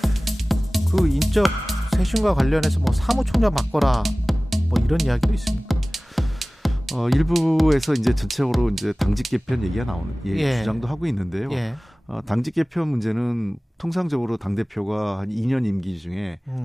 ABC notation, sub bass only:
X:1
M:4/4
L:1/16
Q:1/4=127
K:Cmix
V:1 name="Sub bass" clef=bass
A,,,3 A,,, z2 E,,3 A,,,3 G,,, z A,,, z | A,,,3 A,,, z2 E,,3 A,,,3 A,,, z A,,, z | A,,,3 A,,, z2 E,,3 A,,,3 A,,, z A,,, z | z16 |
z16 | z16 | z16 |]